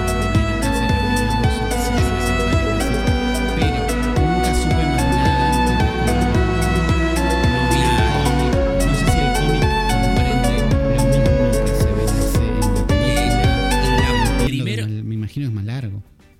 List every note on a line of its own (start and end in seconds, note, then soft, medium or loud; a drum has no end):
0.00 4.14 A1 medium
0.00 4.13 C#3 medium
0.00 1.96 A3 medium
0.00 8.49 B3 medium
0.00 0.25 F#4 medium
0.00 0.63 E5 medium
0.00 riser medium
0.08 0.15 E5 loud
0.08 shaker medium
0.21 0.26 A4 medium
0.21 shaker soft
0.35 0.42 E4 loud
0.35 0.57 E4 medium
0.35 kick loud
0.35 shaker soft
0.48 0.55 A4 medium
0.62 0.84 C#4 medium
0.62 1.45 A5 loud
0.62 shaker medium
0.76 0.80 B4 medium
0.76 shaker soft
0.89 1.34 B3 medium
0.89 1.00 E4 medium
0.89 kick loud
0.89 shaker soft
1.03 1.10 A4 loud
1.16 1.24 C#5 medium
1.16 shaker medium
1.30 1.34 A4 medium
1.30 shaker soft
1.44 1.66 A3 medium
1.44 1.72 G5 medium
1.44 1.51 A5 medium
1.44 kick loud
1.44 shaker soft
1.57 1.65 A4 medium
1.70 1.93 B3 medium
1.70 1.78 E5 loud
1.70 1.99 F#5 medium
1.70 shaker medium
1.84 1.89 A4 medium
1.84 shaker soft
1.98 4.14 G3 medium
1.98 2.05 E4 loud
1.98 2.42 F#4 medium
1.98 2.81 E5 loud
1.98 kick medium
1.98 shaker soft
2.12 2.19 A4 medium
2.26 shaker medium
2.39 2.43 B4 medium
2.39 shaker soft
2.53 2.75 E4 medium
2.53 2.63 E4 medium
2.53 kick medium
2.53 shaker soft
2.66 2.74 A4 medium
2.80 3.02 C#4 medium
2.80 2.87 C#5 medium
2.80 3.63 G5 loud
2.80 shaker medium
2.94 2.98 A4 medium
2.94 shaker soft
3.07 3.52 B3 medium
3.07 3.15 A5 medium
3.07 kick loud
3.07 shaker soft
3.21 3.28 A4 medium
3.35 3.42 E5 loud
3.35 shaker medium
3.48 3.53 A4 medium
3.48 shaker soft
3.61 3.84 A3 medium
3.61 3.69 E4 loud
3.61 3.90 F#5 medium
3.61 kick loud
3.61 shaker soft
3.76 3.83 A4 medium
3.88 4.11 B3 medium
3.88 4.17 E5 medium
3.88 shaker medium
4.03 4.07 B4 medium
4.03 shaker soft
4.16 8.50 B1 medium
4.16 8.49 E3 medium
4.16 8.49 F#3 medium
4.16 4.27 E4 medium
4.16 4.61 F#4 medium
4.16 4.99 F#5 loud
4.16 kick medium
4.16 shaker soft
4.30 4.37 F#4 loud
4.44 4.51 E5 medium
4.44 shaker medium
4.57 4.62 F#4 medium
4.57 shaker soft
4.71 4.93 E4 medium
4.71 4.78 B5 medium
4.71 kick loud
4.71 shaker soft
4.84 4.92 F#4 medium
4.98 5.21 C#4 medium
4.98 5.05 F#5 loud
4.98 5.81 A5 loud
4.98 shaker medium
5.12 5.16 F#4 medium
5.12 shaker soft
5.25 5.70 B3 medium
5.25 5.33 E4 loud
5.25 kick loud
5.25 shaker soft
5.39 5.46 F#4 medium
5.53 shaker medium
5.67 5.71 B4 medium
5.67 shaker soft
5.80 6.02 A3 medium
5.80 5.91 E4 medium
5.80 6.09 G5 medium
5.80 kick loud
5.80 shaker soft
5.94 6.01 F#4 loud
6.07 6.30 B3 medium
6.07 6.15 E5 medium
6.07 6.33 F#5 medium
6.07 shaker medium
6.21 6.25 F#4 medium
6.21 shaker soft
6.34 6.79 F#4 medium
6.34 7.18 E5 medium
6.34 6.42 B5 medium
6.34 kick medium
6.34 shaker soft
6.48 6.55 F#4 medium
6.62 6.69 F#5 loud
6.62 shaker medium
6.75 6.80 F#4 medium
6.75 shaker soft
6.89 6.96 E4 loud
6.89 7.12 E4 medium
6.89 kick loud
6.89 shaker soft
7.03 7.10 F#4 medium
7.16 7.39 C#4 medium
7.16 8.00 A5 loud
7.16 shaker medium
7.30 7.34 B4 medium
7.30 shaker soft
7.44 7.88 B3 medium
7.44 7.54 E4 medium
7.44 kick loud
7.44 shaker soft
7.57 7.64 F#4 loud
7.71 7.78 E4 medium
7.71 shaker medium
7.84 7.92 F#4 medium
7.84 shaker soft
7.98 8.21 A3 medium
7.98 8.03 E5 medium
7.98 8.27 G5 medium
7.98 kick loud
7.98 shaker soft
8.12 8.19 B5 loud
8.25 8.48 B3 medium
8.25 8.52 F#5 medium
8.25 8.30 B5 medium
8.25 shaker medium
8.39 8.46 F#4 medium
8.39 shaker soft
8.52 12.87 F#1 medium
8.52 12.85 C#3 medium
8.52 10.69 F#3 medium
8.52 12.85 A3 medium
8.52 8.97 C#4 medium
8.52 8.64 F#4 medium
8.52 8.82 C#5 medium
8.52 kick loud
8.52 impact medium
8.52 shaker soft
8.66 8.74 A4 loud
8.80 9.09 E5 loud
8.80 8.87 F#5 medium
8.80 shaker medium
8.94 8.98 A4 medium
8.94 shaker soft
9.07 9.30 B3 medium
9.07 9.36 F#5 loud
9.07 9.15 C#6 medium
9.07 kick loud
9.07 shaker soft
9.21 9.28 A4 medium
9.35 9.57 A3 medium
9.35 9.64 G5 loud
9.35 9.42 A5 loud
9.35 shaker medium
9.48 9.53 A4 medium
9.48 shaker soft
9.62 9.84 A3 medium
9.62 9.69 F#4 loud
9.62 9.91 A5 loud
9.62 kick loud
9.62 shaker soft
9.76 9.83 A4 medium
9.89 10.11 C#4 medium
9.89 10.45 F#5 loud
9.89 shaker medium
10.03 10.07 C#5 medium
10.03 shaker soft
10.17 10.61 B3 medium
10.17 10.27 F#4 medium
10.17 kick loud
10.17 shaker soft
10.30 10.37 A4 loud
10.44 10.73 D5 medium
10.44 10.51 F#5 medium
10.44 shaker medium
10.57 10.62 A4 medium
10.57 shaker soft
10.71 12.87 E3 medium
10.71 11.16 C#4 medium
10.71 12.35 C#5 loud
10.71 10.78 C#6 medium
10.71 kick loud
10.71 shaker soft
10.85 10.92 A4 medium
10.99 11.06 A5 loud
10.99 shaker medium
11.12 11.16 A4 medium
11.12 shaker soft
11.26 11.48 B3 medium
11.26 11.33 F#4 loud
11.26 kick loud
11.26 shaker soft
11.39 11.46 A4 medium
11.53 11.75 A3 medium
11.53 shaker medium
11.67 11.71 C#5 medium
11.67 shaker soft
11.80 12.03 A3 medium
11.80 11.91 F#4 medium
11.80 kick loud
11.80 shaker soft
11.94 12.01 A4 loud
12.07 12.30 C#4 medium
12.07 12.15 F#5 medium
12.07 shaker medium
12.21 12.25 A4 medium
12.21 shaker soft
12.35 12.79 B3 medium
12.35 12.42 C#6 medium
12.35 kick loud
12.35 shaker soft
12.49 12.56 A4 medium
12.62 12.69 A5 loud
12.62 shaker medium
12.76 12.80 A4 medium
12.76 shaker soft
12.89 14.47 G1 medium
12.89 14.47 D3 medium
12.89 14.47 G3 medium
12.89 14.47 B3 loud
12.89 13.34 D4 medium
12.89 12.96 G4 loud
12.89 13.18 D5 loud
12.89 kick loud
12.89 shaker soft
13.03 13.10 B4 medium
13.16 13.45 F#5 loud
13.16 shaker medium
13.30 13.34 D5 medium
13.30 shaker soft
13.44 13.66 C#4 medium
13.44 13.54 G4 medium
13.44 13.72 G5 loud
13.44 kick loud
13.44 shaker soft
13.57 13.64 B4 medium
13.71 13.93 B3 medium
13.71 13.78 G5 medium
13.71 13.99 A5 loud
13.71 shaker medium
13.85 13.89 B4 medium
13.85 shaker soft
13.98 14.21 B3 medium
13.98 14.27 B5 loud
13.98 14.06 D6 medium
13.98 kick loud
13.98 shaker soft
14.12 14.19 B4 medium
14.25 14.47 C#4 medium
14.25 14.47 G5 loud
14.25 14.33 B5 loud
14.25 shaker medium
14.39 14.44 B4 medium
14.39 shaker soft